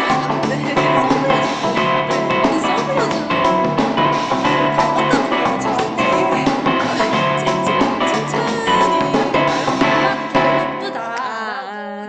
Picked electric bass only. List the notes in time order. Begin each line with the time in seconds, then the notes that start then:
0.10 D2
0.44 D3
0.77 D3
0.97 C3
1.11 D3
1.30 D2
1.65 C2
1.77 D2
2.31 C2
2.78 D2
3.31 F#2
3.65 D2
3.98 D3
4.32 C2
4.45 D2
4.99 D2
5.46 C2
5.99 C2
6.33 D2
6.66 A1
6.80 B1
7.00 C2
7.13 D2
7.67 C2
8.14 D2
8.68 F#2
9.01 D2
9.34 D3
9.68 C2
9.81 D2
10.35 D2